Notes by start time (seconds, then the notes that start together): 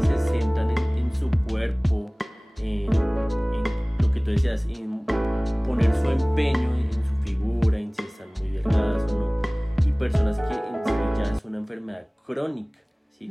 0.00 D2 A3 D4 E4, kick
0.05 F4, closed hi-hat
0.10 B4
0.26 B4, cross-stick
0.40 A4, closed hi-hat, shaker
0.77 cross-stick, closed hi-hat
1.13 C#2, shaker
1.33 kick
1.49 B1, closed hi-hat
1.85 kick, closed hi-hat, shaker
2.20 cross-stick, closed hi-hat
2.56 G#1, shaker
2.88 A3 B3
2.92 A1 E4, kick, closed hi-hat
2.97 C#4 G#4 B4
3.15 C#5
3.29 B4, shaker
3.65 cross-stick, closed hi-hat
4.00 C#2, kick, shaker
4.36 A1, kick, closed hi-hat
4.74 shaker
5.08 A1 A3 C#4 E4, cross-stick, closed hi-hat
5.13 G4 B4
5.46 shaker
5.77 A3 D4, kick
5.82 D2 E4, closed hi-hat
5.86 F4 B4
6.04 B4, cross-stick
6.18 A4, shaker
6.54 cross-stick, closed hi-hat
6.91 C#2, shaker
7.27 B1, closed hi-hat
7.62 kick, shaker
7.98 cross-stick, closed hi-hat
8.35 G#1, shaker
8.65 A3 C#4
8.70 A1 E4 G#4, kick, closed hi-hat
8.77 B4
8.93 C#5
9.08 B4, shaker
9.44 cross-stick, closed hi-hat
9.78 C#2, kick, shaker
10.14 A1 G#4 E5, kick, closed hi-hat
10.38 A4 F#5
10.50 B4 G#5, shaker
10.74 G#4 E5
10.85 A1 A3 C#4 E4 G4, cross-stick, closed hi-hat
10.91 A4
10.98 B4
11.24 shaker